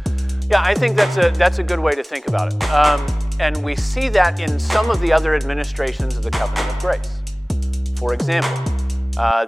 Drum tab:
HH |xxxxxxxxxxxxx-x-|xxxxxxoxxxxxx-x-|xxxxxxxxxxxxx-x-|xxxxxxoxxxxxx-x-|
CP |--------x-------|------x-x-------|--------x-------|------x-x-------|

HH |xxxxxxxxxxxxx-x-|
CP |--------x-------|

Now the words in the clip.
Yeah, I think that's a, that's a good way to think about it. Um, and we see that in some of the other administrations of the covenant of grace. For example, uh,